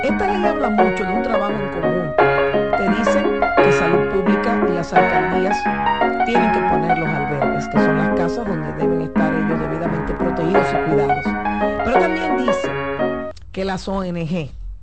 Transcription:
0.00 0.26 F#5 medium
0.09 0.38 G#2 medium
0.28 0.44 G#5 medium
0.43 0.63 G#3 soft
0.43 0.63 C#4 soft
0.43 0.63 G#4 medium
0.43 0.63 D#5 medium
0.63 0.79 F5 medium
0.78 1.08 F#3 medium
0.78 1.30 A#4 medium
0.78 1.29 C#5 medium
0.78 1.30 F#5 medium
1.14 1.33 A#3 soft
1.14 1.34 C#4 soft
1.14 1.34 F#4 soft
1.34 1.81 C#5 medium
1.49 1.78 C#3 medium
1.83 2.02 A#3 soft
1.83 2.02 C#4 soft
1.83 2.03 F#4 soft
1.83 2.16 D#5 medium
2.18 2.48 C#3 medium
2.18 2.39 F4 medium
2.18 2.37 G#4 medium
2.18 2.36 C#5 medium
2.18 2.38 F5 loud
2.38 2.53 C#5 medium
2.53 2.72 G#3 soft
2.53 2.72 C#4 soft
2.53 2.73 F4 medium
2.53 2.72 D#5 medium
2.73 3.00 F5 medium
2.88 3.17 G#2 medium
3.07 3.35 C#5 medium
3.24 3.42 G#3 medium
3.24 3.43 C#4 medium
3.24 3.43 F4 medium
3.42 3.57 F5 loud
3.57 3.87 C#3 loud
3.57 3.92 F4 medium
3.57 4.93 G#4 medium
3.57 4.92 C#5 medium
3.92 4.11 G#3 medium
3.92 4.12 C#4 soft
3.92 4.12 F4 medium
4.26 4.56 G#2 medium
4.61 4.80 G#3 medium
4.61 4.81 C#4 medium
4.61 4.81 F4 medium
4.96 5.26 F#2 medium
4.96 5.17 A#3 medium
4.96 5.15 A#4 medium
4.96 5.15 C#5 medium
4.96 5.14 F#5 loud
5.16 5.43 F#5 medium
5.31 5.50 A#3 medium
5.31 5.51 C#4 medium
5.31 5.51 F#4 medium
5.51 5.78 G#5 loud
5.66 5.95 C#2 medium
5.86 6.01 A#5 loud
6.01 6.20 A#3 soft
6.01 6.20 C#4 soft
6.01 6.21 F#4 medium
6.01 6.20 F5 medium
6.20 6.35 F#5 medium
6.35 6.65 F#2 medium
6.35 6.56 A3 medium
6.35 6.78 G#5 loud
6.70 6.89 A3 soft
6.70 6.90 C#4 medium
6.70 6.90 F#4 medium
6.89 7.30 F#5 medium
7.05 7.35 C#2 medium
7.41 7.60 A3 soft
7.41 7.60 C#4 soft
7.41 7.61 F#4 soft
7.41 7.74 F5 medium
7.76 8.05 G#2 medium
7.76 7.96 C4 medium
7.76 8.10 G#4 medium
7.76 9.81 C5 medium
7.76 9.43 D#5 medium
8.10 8.29 G#3 soft
8.10 8.30 C4 soft
8.10 8.30 G#4 soft
8.46 8.75 D#2 medium
8.81 9.00 G#3 soft
8.81 9.00 C4 soft
8.81 9.00 G#4 soft
9.16 9.45 G#2 medium
9.16 9.36 C4 soft
9.50 9.76 A#1 medium
9.50 9.76 A#2 medium
9.85 10.11 C#2 medium
9.85 10.11 C#3 medium
10.19 10.46 C2 medium
10.19 10.46 C3 medium
10.54 10.84 C#3 medium
10.54 10.75 F4 soft
10.54 10.73 G#4 medium
10.54 10.73 C#5 medium
10.54 10.73 F5 medium
10.75 11.02 F5 medium
10.90 11.09 G#3 soft
10.90 11.09 C#4 soft
10.90 11.10 G#4 medium
11.09 11.37 F#5 medium
11.25 11.55 G#2 medium
11.45 11.60 G#5 medium
11.61 11.80 G#3 soft
11.61 11.80 C#4 soft
11.61 11.80 G#4 soft
11.61 11.79 D#5 medium
11.79 11.94 F5 medium
11.94 12.24 F#3 medium
11.94 12.45 A#4 medium
11.94 12.45 C#5 medium
11.94 12.38 F#5 medium
12.29 12.48 A#3 soft
12.29 12.49 C#4 soft
12.29 12.49 F#4 medium
12.48 12.96 C#5 medium
12.64 12.93 C#3 medium
12.99 13.18 A#3 soft
12.99 13.19 C#4 soft
12.99 13.19 F#4 medium
12.99 13.27 D#5 medium

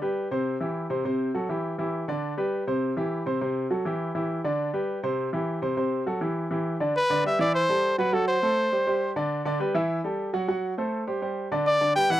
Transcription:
0.02 0.26 G3 medium
0.02 0.26 G4 medium
0.02 0.26 B4 medium
0.31 0.55 C3 medium
0.31 0.56 C4 medium
0.31 0.56 C5 medium
0.60 0.85 E3 medium
0.60 0.85 E4 medium
0.60 0.85 G4 medium
0.90 1.02 C3 medium
0.90 1.02 C4 medium
0.90 1.02 C5 medium
1.05 1.29 C3 medium
1.05 1.29 C4 medium
1.05 1.30 C5 medium
1.34 1.47 F#3 medium
1.34 1.47 F#4 medium
1.34 1.47 A4 medium
1.49 1.73 E3 medium
1.49 1.73 E4 medium
1.49 1.74 G4 medium
1.78 2.03 E3 medium
1.78 2.03 E4 medium
1.78 2.03 G4 medium
2.08 2.32 D3 medium
2.08 2.32 D4 medium
2.08 2.33 D5 medium
2.37 2.62 G3 medium
2.37 2.62 G4 medium
2.37 2.62 B4 medium
2.67 2.91 C3 medium
2.67 2.92 C4 medium
2.67 2.92 C5 medium
2.97 3.21 E3 medium
2.97 3.21 E4 medium
2.97 3.21 G4 medium
3.26 3.38 C3 medium
3.26 3.38 C4 medium
3.26 3.39 C5 medium
3.41 3.65 C3 medium
3.41 3.65 C4 medium
3.41 3.66 C5 medium
3.70 3.83 F#3 medium
3.70 3.83 F#4 medium
3.70 3.83 A4 medium
3.85 4.09 E3 medium
3.85 4.10 E4 medium
3.85 4.10 G4 medium
4.15 4.39 E3 medium
4.15 4.39 E4 medium
4.15 4.39 G4 medium
4.44 4.68 D3 medium
4.44 4.69 D4 medium
4.44 4.69 D5 medium
4.73 4.98 G3 medium
4.73 4.98 G4 medium
4.73 4.98 B4 medium
5.03 5.27 C3 medium
5.03 5.27 C4 medium
5.03 5.28 C5 medium
5.33 5.57 E3 medium
5.33 5.57 E4 medium
5.33 5.57 G4 medium
5.62 5.74 C3 medium
5.62 5.74 C4 medium
5.62 5.75 C5 medium
5.77 6.01 C3 medium
5.77 6.01 C4 medium
5.77 6.01 C5 medium
6.06 6.18 F#3 medium
6.06 6.19 F#4 medium
6.06 6.19 A4 medium
6.21 6.45 E3 medium
6.21 6.45 E4 medium
6.21 6.46 G4 medium
6.51 6.75 E3 medium
6.51 6.75 E4 medium
6.51 6.75 G4 medium
6.80 6.92 D3 medium
6.80 6.92 D4 medium
6.80 6.93 D5 medium
6.97 7.23 B4 loud
7.10 7.22 D3 medium
7.10 7.22 D4 medium
7.10 7.22 D5 loud
7.24 7.36 G3 medium
7.24 7.37 G4 medium
7.24 7.37 B4 medium
7.24 7.39 E5 loud
7.39 7.63 E3 loud
7.39 7.63 E4 loud
7.39 7.54 D5 loud
7.39 7.64 E5 medium
7.55 7.96 C5 loud
7.69 7.93 G3 medium
7.69 7.93 G4 medium
7.69 7.93 A4 medium
7.98 8.10 F#3 medium
7.98 8.10 F#4 medium
7.98 8.15 B4 medium
7.98 8.11 F#5 medium
8.13 8.37 F#3 medium
8.13 8.37 F#4 medium
8.13 8.28 A4 loud
8.13 8.37 F#5 medium
8.28 9.12 C5 loud
8.42 8.66 A3 medium
8.42 8.67 A4 medium
8.42 8.67 C5 medium
8.72 8.84 G3 medium
8.72 8.84 G4 medium
8.72 8.84 C5 medium
8.87 9.11 G3 medium
8.87 9.11 G4 medium
8.87 9.11 C5 medium
9.16 9.40 D3 medium
9.16 9.40 D4 medium
9.16 9.40 D5 medium
9.45 9.57 D3 loud
9.45 9.58 D4 medium
9.45 9.58 D5 loud
9.60 9.72 G3 medium
9.60 9.72 G4 medium
9.60 9.72 B4 medium
9.74 9.99 E3 loud
9.74 9.99 E4 loud
9.74 9.99 E5 medium
10.04 10.28 G3 medium
10.04 10.28 G4 medium
10.04 10.29 A4 medium
10.33 10.46 F#3 medium
10.33 10.46 F#4 medium
10.33 10.46 F#5 medium
10.48 10.72 F#3 medium
10.48 10.73 F#4 medium
10.48 10.73 F#5 medium
10.78 11.02 A3 medium
10.78 11.02 A4 medium
10.78 11.02 C5 medium
11.07 11.19 G3 medium
11.07 11.19 G4 medium
11.07 11.20 C5 medium
11.22 11.46 G3 medium
11.22 11.46 G4 medium
11.22 11.46 C5 medium
11.52 11.76 D3 medium
11.52 11.76 D4 medium
11.52 11.76 D5 medium
11.67 11.94 D5 loud
11.81 11.93 D3 medium
11.81 11.93 D4 medium
11.81 11.93 D5 medium
11.96 12.08 G3 medium
11.96 12.08 G4 medium
11.96 12.08 B4 medium
11.96 12.12 G5 loud
12.10 12.19 E3 medium
12.10 12.19 E4 medium
12.10 12.19 E5 medium
12.10 12.19 F#5 loud

